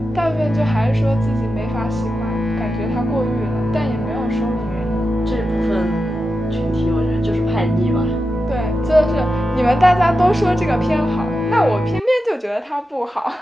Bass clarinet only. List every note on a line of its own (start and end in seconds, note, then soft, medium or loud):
0.07 1.02 E3 loud
1.06 1.58 E3 medium
1.57 2.06 F3 medium
2.04 3.04 E3 loud
3.06 4.07 D3 medium
4.06 4.57 E3 loud
4.55 5.07 D3 medium
5.05 7.55 E3 medium
8.54 10.07 F3 loud
10.05 10.57 E3 medium
10.56 11.06 F3 medium
11.04 12.00 E3 loud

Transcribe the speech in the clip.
大部分就还是说自己没法喜欢，感觉他过誉了，但也没有说明原因。这部分群体我觉得就是叛逆吧。对，就是你们大家都说这个片好，那我偏偏就觉得它不好。